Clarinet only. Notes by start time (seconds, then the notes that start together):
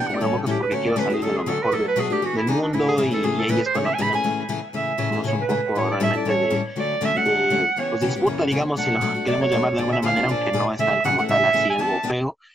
0.07 F#5
0.15 D5
0.22 C#5
0.39 E4
0.49 G4
0.62 B4
0.74 C#5
0.88 D5
0.99 B4
1.14 G#4
1.24 A4
1.37 G#4
1.49 A4
1.63 B4
1.74 A4
1.88 B4
1.99 G#4
2.13 G4
2.25 F#4
2.37 E4
2.50 D#4
2.62 D4
2.74 E4
2.89 G#4
3.14 A4
3.25 G#4
3.39 A4
3.50 B4
3.66 C5
3.77 C#5
3.85 E5
3.94 G#5
4.02 B5
4.15 G#5
4.76 E5
5.28 C#5
5.41 B4
5.78 C#5
5.92 D5
6.03 E5
6.17 D5
6.29 C#5
6.80 D5
7.05 E5
7.17 F#5
7.79 C#5
8.79 F#5
9.28 D5
9.41 C#5
9.79 D5
9.93 E5
10.06 F5
10.31 D5
10.80 E5
11.05 F#5
11.19 F#5
11.31 E5
11.70 G#5
11.81 A5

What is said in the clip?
el cubrebocas porque quiero salir de lo mejor de, del mundo y, ahí es cuando tenemos un poco realmente de, de, pues de disputa, digamos, si lo queremos llamar de alguna manera, aunque no es tal como tal así algo feo,